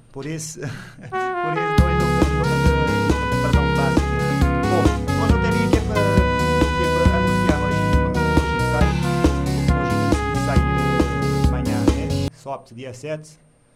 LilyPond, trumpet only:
\new Staff \with { instrumentName = "Trumpet" } { \time 4/4 \key des \mixolydian \tempo 4 = 137 r2 r8 ges'8 f'8 aes'8~ | aes'4. bes'4. ces''4 | bes'4 aes'4 f'8 ges'8 f'8 aes'8 | bes'4 r8 ces''2~ ces''8~ |
ces''2~ ces''8 bes'4. | aes'8 f'4 r8 f'4 aes'8 aes'8~ | aes'2~ aes'8 r4. | }